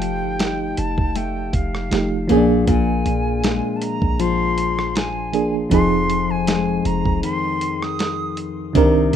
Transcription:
Already playing: F1 F3 A3 D#4 G4 G5
0.02 closed hi-hat
0.22 G1
0.39 D#4, snare, closed hi-hat
0.77 F1 A5, closed hi-hat
0.98 F1, kick
1.16 A3 G5, closed hi-hat
1.53 F1 F5, kick, closed hi-hat
1.75 cross-stick
1.90 F1 F3 A3 D#4 G4, snare, closed hi-hat
2.28 A#1 A#2 F3 A#3 C#4, closed hi-hat
2.32 G#4
2.37 D4
2.67 A#1 A#2 G#5, kick, closed hi-hat
3.06 A#1, closed hi-hat
3.43 G#3, snare, closed hi-hat
3.76 A5
3.82 A#5, closed hi-hat
4.02 A#1, kick
4.19 F3 C6, closed hi-hat
4.58 closed hi-hat
4.79 cross-stick
4.96 G#5, snare, closed hi-hat
5.33 F3 A#3 D4 G#4, closed hi-hat
5.70 F1 F2 F3 C4 D#4 C6, kick, closed hi-hat
5.74 G#4
6.10 closed hi-hat
6.30 G#5
6.47 G#3, snare, closed hi-hat
6.85 F1 A#5, closed hi-hat
7.05 F1, kick
7.23 D#3 C6, closed hi-hat
7.61 closed hi-hat
7.82 D#6, cross-stick
7.99 snare, closed hi-hat
8.37 closed hi-hat
8.73 C2 C3 D3 C4 D4, kick, closed hi-hat
8.77 D#3 A#4

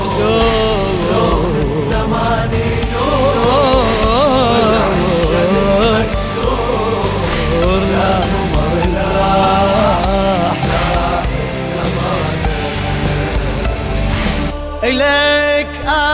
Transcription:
Already playing: A2 E3 G3 C#4 E4 G4 C#5 E5 G5 A5
0.10 G1 A2 E3 G3 C#4 E4, ride, tambourine
0.21 F#5
0.27 tambourine
0.40 A1 A2 E3 G3 C#4 E4 A4 G5, kick, ride
0.57 tambourine
0.71 G1, ride, tambourine
1.01 A1 B4, snare, ride, tambourine
1.17 tambourine
1.31 A1, kick, ride, tambourine
1.48 tambourine
1.62 A1 A4, kick, ride, tambourine
1.78 tambourine
1.92 kick, ride, tambourine
2.08 snare
2.22 A1 G4, snare, tambourine
2.38 high tom, tambourine
2.52 G1 A2 E3 G3 C#4 E4, mid tom, tambourine
2.68 floor tom, tambourine
2.81 G1 G3 A3 D4 G4 A4 D5 G5 A5, kick, crash, tambourine
3.12 G1 A3 D4 G4, open hi-hat, tambourine
3.42 G1 G3 A3 D4 G4 B4, snare, open hi-hat, tambourine
3.59 tambourine
3.72 G1 A3 D4 G4, kick, open hi-hat, tambourine
3.89 tambourine
4.01 G1 G3 A3 D4 G4 A4 E5, kick, open hi-hat, tambourine
4.20 tambourine
4.32 G1 A3 D4 G4, open hi-hat, tambourine
4.49 tambourine
4.62 D2 G3 A3 D4 G4, snare, open hi-hat, tambourine
4.79 tambourine
4.92 D2 A3 D4 G4, open hi-hat
5.09 tambourine
5.23 G1 G3 A3 D4 G4 A4 D5 G5, kick, open hi-hat, tambourine
5.38 tambourine
5.52 D2 A3 D4 G4, open hi-hat, tambourine
5.81 G1 G3 A3 D4 G4 B4 E5, snare, open hi-hat, tambourine
5.98 tambourine
6.12 G1 A3 D4 G4 D5, kick, open hi-hat, tambourine
6.28 tambourine
6.41 G1 G3 A3 D4 G4 A4, kick, open hi-hat, tambourine
6.57 tambourine
6.72 G2 A3 D4 G4, open hi-hat, tambourine
6.88 tambourine
7.02 G1 G3 A3 D4 G4, snare, open hi-hat, tambourine
7.19 tambourine
7.32 D2 A3 D4 G4 D5, open hi-hat
7.49 snare, tambourine
7.62 A1 A2 E3 A3 C4 E4 A4 E5 A5, kick, open hi-hat, tambourine
7.79 tambourine
7.92 A1 A3 C4 E4, open hi-hat, tambourine
8.22 A1 E3 A3 C4 E4 B4 G5, snare, open hi-hat, tambourine
8.39 tambourine
8.52 A1 A3 C4 E4, kick, open hi-hat, tambourine
8.68 tambourine
8.82 A1 A2 E3 A3 C4 E4 A4 A5, kick, open hi-hat, tambourine
8.97 tambourine
9.13 A1 A3 C4 E4, open hi-hat, tambourine
9.28 tambourine
9.42 E2 E3 A3 C4 E4 G4 A5, snare, open hi-hat, tambourine
9.58 tambourine
9.73 B1 A3 C4 E4, open hi-hat
9.91 snare
10.02 C2 C3 E3 G3 C4 E4 G4 D5 E5 G5, kick, open hi-hat, tambourine
10.20 tambourine
10.33 G2 G3 C4 E4, open hi-hat, tambourine
10.49 tambourine
10.63 C2 E3 G3 C4 E4 B4 G5, snare, open hi-hat, tambourine
10.79 tambourine
10.92 C2 G3 C4 E4, kick, open hi-hat, tambourine
11.09 tambourine
11.23 C2 C3 E3 G3 C4 E4 A4 C5, kick, open hi-hat, tambourine
11.39 tambourine
11.52 C3 G3 C4 E4, open hi-hat, tambourine
11.69 tambourine
11.83 C2 E3 G3 C4 E4 G4 B4, snare, open hi-hat, tambourine
11.99 tambourine
12.12 F#1 G3 C4 E4, open hi-hat, tambourine
12.29 snare, tambourine
12.43 G1 G3 A3 D4 G4 A4 G5 D6, kick, crash
12.59 tambourine
12.73 G1 A3 D4 G4, open hi-hat, tambourine
13.02 G1 G3 A3 D4 B4, snare, open hi-hat, tambourine
13.07 G4
13.20 tambourine
13.34 G1 A3 D4 G4, kick, open hi-hat, tambourine
13.49 tambourine
13.64 G1 G3 A3 D4 G4 A4 E5, kick, open hi-hat, tambourine
13.79 tambourine
13.94 G1 A3 D4 G4, open hi-hat, tambourine
14.11 tambourine
14.24 D2 G3 A3 D4 G4, snare, open hi-hat, tambourine
14.42 tambourine

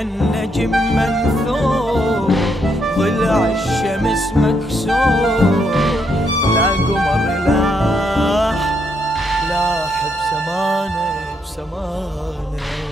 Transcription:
0.20 D2 D3 F3 A3 F4
0.54 A1 A2 D3 F3 A3 F4
0.73 G5
0.89 D2 D3 F3 A3 F4
1.07 F5
1.24 D2 D3 G3 A#3 F4
1.36 C#5
1.54 D5
1.59 D2 D3 G3 A#3 F4 C#5
1.71 D5
1.87 E5
1.93 D2 D3 G3 A#3 F4 F5
2.10 F1
2.15 E2
2.20 F2 F#2
2.27 G1 G2 D3 G3 B3 G4
2.62 D2 D3 G3 B3 G4 E5
2.81 D5
2.96 G1 G2 D3 G3 B3 G4
3.13 G1
3.18 F#1 D5
3.22 G1
3.26 G#1 A2 E3 A3 A4
3.30 A1 C#4 E5
3.65 E1 E2 E3 A3 C#4 A4 G5
3.93 G5
4.00 A1 A2 E3 A3 C#4 A4 A5
4.35 D2 D3 F3 A3 D4 A4
4.70 A1 A2 F3 A3 D4 A4
4.88 G5
5.04 D2 D3 F3 A3 D4 A4
5.24 F5
5.39 G1 G2 G3 A#3 D4 A4
5.51 C#5
5.59 D5
5.74 D2 D3 G3 A#3 D4 A4
5.94 F5
5.98 E5
6.07 G1 G2 G3 A#3 D4 A4 F5
6.26 D6
6.42 A1 A2 G3 C#4 E4 A4 C#6
6.77 E1 E2 G3 C#4 E4 A4
6.95 G5
7.12 A1 A2 G3 C#4 E4 A4
7.28 F5
7.46 D2 D3 F3 D4 E4 A4
7.53 C#5
7.62 D5
7.80 A1 A2 F3 D4 E4 A4 E5
8.14 D2 D3 F3 D4 E4 A4
8.50 D2 D4 E4 F4 A5 F6

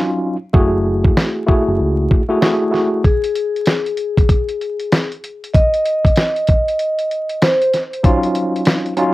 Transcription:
Already playing: F#3 C#4 D#4 F4
0.53 F#1 A3 E4 F#4 G#4, kick
1.04 kick
1.17 snare
1.46 A3 E4 F#4 G#4, kick
1.68 F#1
1.80 C#2
2.11 kick
2.29 A3 E4 F#4 G#4
2.41 A3 E4 F#4 G#4, snare
2.71 A3 E4 F#4 G#4, snare
3.04 G#4, kick, closed hi-hat
3.24 closed hi-hat
3.35 closed hi-hat
3.56 closed hi-hat
3.66 snare, closed hi-hat
3.86 closed hi-hat
3.97 closed hi-hat
4.17 kick, closed hi-hat
4.29 kick, closed hi-hat
4.49 closed hi-hat
4.61 closed hi-hat
4.79 closed hi-hat
4.92 snare, closed hi-hat
5.12 closed hi-hat
5.24 closed hi-hat
5.44 closed hi-hat
5.53 D#5, kick, closed hi-hat
5.74 closed hi-hat
5.85 closed hi-hat
6.05 kick, closed hi-hat
6.16 snare, closed hi-hat
6.36 closed hi-hat
6.47 kick, closed hi-hat
6.68 closed hi-hat
6.79 closed hi-hat
6.99 closed hi-hat
7.11 closed hi-hat
7.29 closed hi-hat
7.42 C5, snare, closed hi-hat
7.62 closed hi-hat
7.74 snare, closed hi-hat
7.93 closed hi-hat
8.03 F#3 C#4 D#4 F4, kick, closed hi-hat
8.23 closed hi-hat
8.35 closed hi-hat
8.56 closed hi-hat
8.66 snare, closed hi-hat
8.86 closed hi-hat
8.97 F#3 C#4 D#4 F4, closed hi-hat

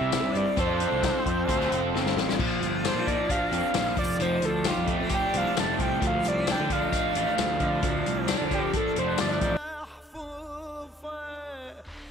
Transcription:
Already playing: G3 C4 E4 G4 E5
0.01 C3
0.12 snare, closed hi-hat, tambourine
0.35 G2 D5, closed hi-hat
0.56 F2 C4 F4 A4 C5, kick, closed hi-hat
0.80 closed hi-hat
0.92 C2
1.03 kick, snare, closed hi-hat, tambourine
1.26 F2, kick, closed hi-hat
1.48 D2 C4 F4 A4, kick, closed hi-hat
1.60 snare
1.72 F1, closed hi-hat
1.94 G1, snare
2.06 snare
2.17 A1, snare
2.29 snare
2.39 A#1 F3, kick, crash
2.61 G1, closed hi-hat
2.84 D4 C5, snare, closed hi-hat, tambourine
2.94 A#2
3.06 F3 D5, kick, closed hi-hat
3.29 D4 F5, kick, closed hi-hat
3.52 F2 C4, closed hi-hat
3.74 A#1 F3, snare, closed hi-hat, tambourine
3.86 snare
3.97 F1 F3 D5, kick, closed hi-hat
4.19 F1 F3 C5, closed hi-hat
4.42 D2 A4, closed hi-hat
4.64 F4 G4, snare, closed hi-hat, tambourine
4.77 F2
4.87 A3, kick, closed hi-hat
5.09 G4, kick, closed hi-hat
5.14 G5
5.34 C2 C4 F5, closed hi-hat
5.56 F1 A3 A5, snare, closed hi-hat, tambourine
5.79 C2 F3 G5, kick, closed hi-hat
6.01 D2 F3, kick, closed hi-hat
6.07 F5
6.25 C2 D5, closed hi-hat
6.47 D4, snare, closed hi-hat, tambourine
6.51 G5
6.60 D3
6.69 F3 F5, kick, closed hi-hat
6.92 D4, kick, closed hi-hat
7.15 A1 A3, closed hi-hat
7.38 D2 F3, snare, closed hi-hat, tambourine
7.60 D3 F3, kick, closed hi-hat
7.83 D2 F3, kick, closed hi-hat
8.06 C2, closed hi-hat
8.27 D4, snare, closed hi-hat, tambourine
8.41 D3
8.50 F3 G4, kick, closed hi-hat
8.73 D4 A4, kick, closed hi-hat
8.95 F1 A3 C5, closed hi-hat
9.18 G1 F3 D5, snare, closed hi-hat, tambourine
9.31 snare
9.41 A1 F3 D5, kick, closed hi-hat

